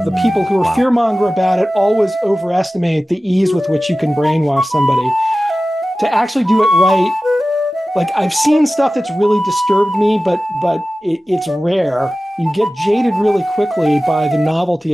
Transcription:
flute
0.12 F#5
0.27 G5
0.60 A5
0.76 G5
1.07 F#5
1.42 E5
3.42 F#4
3.58 D5
3.92 E5
4.07 F#5
4.23 A#5
4.56 C#6
4.71 B5
5.03 A5
5.34 G#5
5.50 E5
5.83 F#5
5.96 G#5
6.13 A5
6.46 B5
6.60 C#6
6.90 A5
7.24 B4
7.40 D5
7.74 E5
7.88 F#5
8.04 G5
8.35 A5
8.51 D5
8.68 E5
9.06 F#5
9.23 B5
9.94 A5
11.32 F#5
11.48 D5
11.82 E5
11.97 F#5
12.11 G5
12.45 A5
12.61 B5
12.78 A5
12.93 G5
13.10 A5
13.24 G5
13.39 F#5
13.71 E5
13.86 G5
14.02 F#5
14.31 E5
14.46 G5

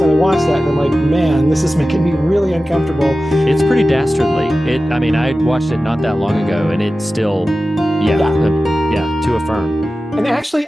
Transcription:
steel-string acoustic guitar
Already playing: D#2 D#3 G4 D#5
0.03 D#4
0.32 A#2 F4
0.92 D#2 D#4
1.23 C4
1.52 D#3
1.83 C4
2.11 D#2
2.42 C4
2.72 D#2 D#3 D#4 G4 D#5
3.01 D#4
3.31 D#3 G4
3.59 G4
3.90 A#2
4.20 F4
4.50 D#2 D#3 D#4
5.09 D#3
5.40 D#3
5.69 A#2
5.99 G4
6.28 G#2 D#3 G#3 C4 F4
6.57 D#3
7.47 D#4
7.77 F4
8.05 D#2 G4
8.35 D#3
8.65 A#4
8.96 A#4
9.24 D#4
9.54 G4
9.83 A#2
10.12 D4

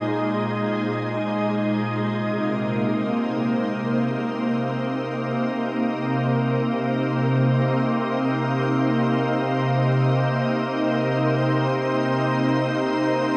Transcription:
ambient pad
Already playing: A#2 G#3 D#4 C5
2.15 C3
2.25 A#3
2.67 D#4
2.88 C5

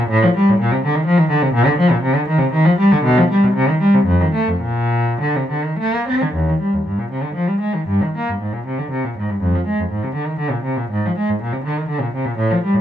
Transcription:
cello
0.09 A2
0.22 F3
0.36 G3
0.49 A2
0.59 A#2
0.72 C3
0.85 D3
0.95 D#3
1.05 F3
1.18 D#3
1.29 D3
1.42 C3
1.54 A#2
1.66 D3
1.78 F3
1.91 A#2
2.03 C3
2.15 D3
2.28 D#3
2.38 C3
2.52 D#3
2.65 F3
2.78 G3
2.91 D3
3.04 B2
3.18 F3
3.30 G3
3.44 B2
3.54 C3
3.68 D#3
3.81 G3
3.94 C3
4.05 F2
4.21 D#3
4.34 A3
4.48 F2
4.61 A#2
5.20 D3
5.36 C3
5.50 D3
5.64 D#3
5.79 A3
5.94 A#3
6.08 C4
6.22 D3
6.34 D#2
6.49 D#3
6.60 G3
6.73 D#2
6.86 G2
6.98 A#2
7.11 C3
7.22 D3
7.34 F3
7.48 G3
7.60 G#3
7.73 D#3
7.87 G2
8.03 D#3
8.17 A#3
8.29 G2
8.40 G#2
8.53 A#2
8.66 C3
8.78 D3
8.91 C3
9.04 A#2
9.17 G#2
9.30 G2
9.41 F2
9.55 F3
9.66 G#3
9.80 F2
9.90 G#2
10.03 C3
10.14 D3
10.26 D#3
10.39 D3
10.51 A#2
10.64 C3
10.77 A#2
10.90 G#2
11.05 F3
11.18 G#3
11.30 G#2
11.42 A#2
11.53 C3
11.64 D3
11.77 D#3
11.88 D3
12.01 A#2
12.14 C3
12.25 A#2
12.37 A2
12.51 F3
12.64 G3
12.74 A2

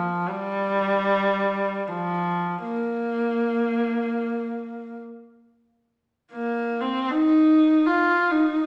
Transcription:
horsehead fiddle
Already playing: F3
0.28 G3
1.88 F3
2.62 A#3
6.32 A#3
6.81 C4
7.11 D#4
7.86 F4
8.31 D#4

